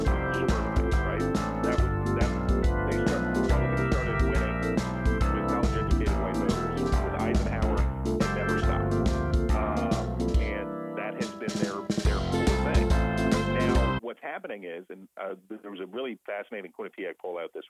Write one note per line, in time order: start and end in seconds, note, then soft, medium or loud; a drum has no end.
0.05 0.43 F1 medium
0.05 0.38 F3 medium
0.05 0.39 G3 soft
0.05 0.39 C4 medium
0.05 1.17 E4 medium
0.05 1.17 G4 medium
0.05 1.15 C5 loud
0.05 kick medium
0.05 closed hi-hat medium
0.34 0.45 C4 medium
0.34 0.45 E4 medium
0.34 0.46 F4 medium
0.34 0.46 G4 medium
0.34 closed hi-hat soft
0.48 0.86 A1 medium
0.48 kick medium
0.48 snare loud
0.48 closed hi-hat medium
0.76 0.88 C4 medium
0.76 0.88 E4 medium
0.76 0.88 F4 medium
0.76 0.89 A4 loud
0.76 kick loud
0.76 closed hi-hat medium
0.91 1.29 G1 medium
0.91 kick loud
0.91 snare soft
0.91 closed hi-hat medium
1.18 1.31 C4 medium
1.18 1.75 C4 medium
1.18 1.74 D4 medium
1.18 1.31 E4 medium
1.18 1.31 F4 medium
1.18 1.74 A4 medium
1.18 1.32 A4 medium
1.18 closed hi-hat medium
1.35 1.72 A1 medium
1.35 snare loud
1.35 closed hi-hat loud
1.62 1.74 C4 medium
1.62 1.74 E4 medium
1.62 1.74 F4 medium
1.62 1.74 A4 medium
1.62 closed hi-hat medium
1.71 snare soft
1.75 2.15 G1 medium
1.75 2.44 G2 medium
1.75 2.60 D4 medium
1.75 2.60 F4 medium
1.75 2.65 A4 loud
1.75 kick medium
1.75 closed hi-hat medium
2.05 2.16 A3 medium
2.05 2.17 B3 medium
2.05 2.17 F4 medium
2.05 2.17 G4 medium
2.05 closed hi-hat medium
2.21 2.66 B1 medium
2.21 kick medium
2.21 snare loud
2.21 closed hi-hat medium
2.48 3.46 F3 soft
2.48 2.60 A3 medium
2.48 3.46 A3 soft
2.48 2.60 B3 medium
2.48 3.46 B3 medium
2.48 2.60 F4 medium
2.48 2.60 G4 loud
2.48 kick medium
2.48 closed hi-hat medium
2.63 3.00 G1 medium
2.63 3.46 D4 medium
2.63 3.46 F4 medium
2.63 3.51 B4 medium
2.63 kick medium
2.63 closed hi-hat medium
2.91 3.02 A3 medium
2.91 3.03 B3 medium
2.91 3.03 F4 medium
2.91 3.03 A4 medium
2.91 closed hi-hat medium
3.07 3.43 B1 medium
3.07 snare loud
3.07 closed hi-hat loud
3.34 3.45 A3 medium
3.34 3.45 B3 medium
3.34 3.46 F4 medium
3.34 3.46 G4 loud
3.34 closed hi-hat medium
3.42 snare soft
3.49 3.86 C2 medium
3.49 4.16 C3 medium
3.49 3.82 E3 medium
3.49 3.82 A#3 soft
3.49 3.82 D4 medium
3.49 4.75 G4 medium
3.49 4.75 A#4 medium
3.49 4.81 E5 loud
3.49 kick medium
3.49 closed hi-hat medium
3.77 3.88 A#3 medium
3.77 3.88 C4 medium
3.77 3.89 E4 medium
3.77 3.89 G4 medium
3.77 closed hi-hat medium
3.92 4.29 G1 medium
3.92 kick medium
3.92 snare loud
3.92 closed hi-hat medium
4.19 4.31 A#3 medium
4.19 4.31 C4 medium
4.19 4.31 E4 medium
4.19 4.32 G4 loud
4.19 kick medium
4.19 closed hi-hat medium
4.35 4.71 A#1 medium
4.35 kick medium
4.35 snare soft
4.35 closed hi-hat medium
4.62 4.73 A#3 medium
4.62 4.74 C4 medium
4.62 4.74 E4 medium
4.62 4.74 A4 loud
4.62 closed hi-hat medium
4.77 5.14 B1 medium
4.77 5.18 E4 medium
4.77 5.18 G4 medium
4.77 5.22 C5 medium
4.77 snare loud
4.77 closed hi-hat loud
5.05 5.16 A#3 medium
5.05 5.17 C4 medium
5.05 5.17 E4 medium
5.05 5.17 A4 medium
5.05 kick medium
5.05 closed hi-hat medium
5.20 5.57 C2 medium
5.20 5.87 C3 medium
5.20 5.53 E3 medium
5.20 5.53 A#3 soft
5.20 5.54 D4 medium
5.20 6.03 E4 medium
5.20 5.87 A4 loud
5.20 kick medium
5.20 closed hi-hat medium
5.48 5.59 A#3 medium
5.48 5.59 C4 medium
5.48 5.60 D4 medium
5.48 5.60 E4 medium
5.48 closed hi-hat medium
5.63 6.00 G1 medium
5.63 kick medium
5.63 snare loud
5.63 closed hi-hat medium
5.90 6.02 A#3 medium
5.90 6.02 C4 medium
5.90 6.03 D4 medium
5.90 6.03 E4 medium
5.90 5.98 G4 medium
5.90 kick loud
5.90 closed hi-hat medium
6.05 6.43 A1 medium
6.05 6.88 A#3 medium
6.05 6.88 E4 medium
6.05 6.46 G4 medium
6.05 kick medium
6.05 snare soft
6.05 closed hi-hat medium
6.33 6.45 A#3 medium
6.33 6.45 C4 medium
6.33 6.45 D4 medium
6.33 6.46 E4 medium
6.33 closed hi-hat medium
6.46 6.49 G#4 medium
6.46 6.78 A4 medium
6.46 snare loud
6.46 closed hi-hat loud
6.50 6.86 E1 medium
6.76 6.87 A#3 medium
6.76 6.88 C4 medium
6.76 7.59 C4 medium
6.76 6.88 D4 medium
6.76 6.92 D4 medium
6.76 7.17 G4 medium
6.76 6.88 G4 medium
6.76 closed hi-hat medium
6.85 snare soft
6.92 7.29 F1 medium
6.92 7.59 G3 medium
6.92 7.59 A3 medium
6.92 7.60 D4 medium
6.92 kick medium
6.92 closed hi-hat medium
7.19 7.31 A3 medium
7.19 7.31 D4 medium
7.19 7.31 F4 medium
7.19 7.31 G4 medium
7.19 closed hi-hat medium
7.35 7.58 G1 medium
7.35 kick loud
7.35 snare loud
7.35 closed hi-hat medium
7.62 7.75 A1 medium
7.62 7.73 A3 medium
7.62 7.73 D4 medium
7.62 7.74 F4 medium
7.62 7.74 A4 medium
7.62 kick loud
7.62 closed hi-hat medium
7.77 8.14 C2 medium
7.77 kick medium
7.77 closed hi-hat medium
8.05 8.16 A3 medium
8.05 8.16 D4 medium
8.05 8.17 F4 medium
8.05 8.17 A4 medium
8.05 closed hi-hat medium
8.20 8.57 F#1 medium
8.20 8.60 G4 medium
8.20 8.60 A4 medium
8.20 8.60 C5 loud
8.20 snare loud
8.20 closed hi-hat medium
8.47 8.58 A3 medium
8.47 8.59 D4 medium
8.47 8.59 F4 medium
8.47 8.59 A4 medium
8.47 closed hi-hat medium
8.57 snare soft
8.62 9.06 G1 medium
8.62 9.30 G2 medium
8.62 10.30 F3 medium
8.62 9.32 A3 medium
8.62 8.91 A#3 medium
8.62 8.91 C4 medium
8.62 9.32 F4 medium
8.62 8.82 A4 loud
8.62 kick medium
8.62 closed hi-hat medium
8.83 8.91 F#4 medium
8.90 9.01 A#3 medium
8.90 9.32 A#3 medium
8.90 9.01 C4 medium
8.90 9.73 C4 medium
8.90 9.02 F4 medium
8.90 9.31 G4 loud
8.90 9.02 A4 medium
8.90 closed hi-hat medium
9.06 9.42 D2 medium
9.06 kick medium
9.06 snare loud
9.06 closed hi-hat medium
9.33 10.15 A3 medium
9.33 9.44 A#3 medium
9.33 10.15 A#3 medium
9.33 9.45 C4 medium
9.33 9.92 F4 medium
9.33 9.45 F4 medium
9.33 9.45 A4 medium
9.33 kick medium
9.33 closed hi-hat medium
9.49 9.85 D2 medium
9.49 kick loud
9.49 closed hi-hat medium
9.75 9.87 A#3 medium
9.75 9.87 C4 medium
9.75 9.87 F4 medium
9.75 9.88 A#4 medium
9.75 closed hi-hat medium
9.91 10.28 B1 medium
9.91 10.05 F4 medium
9.91 snare loud
9.91 closed hi-hat loud
10.18 11.87 G3 medium
10.18 10.30 A#3 medium
10.18 10.35 A#3 medium
10.18 10.30 C4 medium
10.18 11.87 E4 medium
10.18 10.30 F4 medium
10.18 10.31 A4 medium
10.18 closed hi-hat medium
10.27 snare soft
10.34 11.02 E3 medium
10.34 11.02 A#3 medium
10.34 11.02 D4 medium
10.34 kick medium
10.34 crash medium
11.04 11.18 E3 soft
11.04 11.18 A#3 soft
11.04 11.18 D4 soft
11.20 snare medium
11.48 snare medium
11.55 snare medium
11.62 snare medium
11.90 snare medium
11.98 snare medium
12.05 12.41 F1 loud
12.05 13.73 A3 medium
12.05 14.00 C4 medium
12.05 13.73 F4 medium
12.05 kick loud
12.05 crash medium
12.05 tambourine medium
12.32 12.43 A3 medium
12.32 12.43 C4 medium
12.32 13.14 C4 medium
12.32 12.44 F4 medium
12.32 12.90 F4 medium
12.32 12.86 A4 medium
12.32 12.44 A4 medium
12.32 closed hi-hat medium
12.32 tambourine medium
12.47 12.84 C2 medium
12.47 kick medium
12.47 snare loud
12.47 clap loud
12.47 closed hi-hat medium
12.47 tambourine medium
12.75 12.86 A3 medium
12.75 12.86 C4 medium
12.75 12.86 F4 medium
12.75 12.87 A4 medium
12.75 kick loud
12.75 clap medium
12.75 closed hi-hat medium
12.75 tambourine medium
12.90 13.26 A1 medium
12.90 13.32 F4 medium
12.90 13.32 A4 medium
12.90 13.31 C5 loud
12.90 kick loud
12.90 closed hi-hat medium
12.90 tambourine medium
13.17 13.23 A3 medium
13.17 13.23 C4 medium
13.17 13.23 F4 medium
13.17 13.24 A4 medium
13.17 closed hi-hat medium
13.17 tambourine soft
13.24 13.38 A3 medium
13.24 13.39 C4 medium
13.24 13.39 F4 medium
13.24 13.39 A4 medium
13.32 13.69 G1 medium
13.32 13.72 F4 medium
13.32 13.72 A4 medium
13.32 13.72 C5 loud
13.32 snare loud
13.32 clap medium
13.32 closed hi-hat loud
13.32 tambourine loud
13.59 13.65 A3 medium
13.59 13.65 C4 medium
13.59 13.66 F4 medium
13.59 13.66 C5 medium
13.59 closed hi-hat medium
13.59 tambourine medium
13.66 13.74 A3 medium
13.66 13.75 C4 medium
13.66 13.75 F4 medium
13.66 13.76 G4 medium
13.66 snare soft
13.74 14.00 C2 loud
13.74 14.00 C3 medium
13.74 14.00 G3 medium
13.74 14.00 E4 medium
13.74 14.00 G4 medium
13.74 14.00 C5 loud
13.74 kick medium
13.74 closed hi-hat medium
13.74 tambourine medium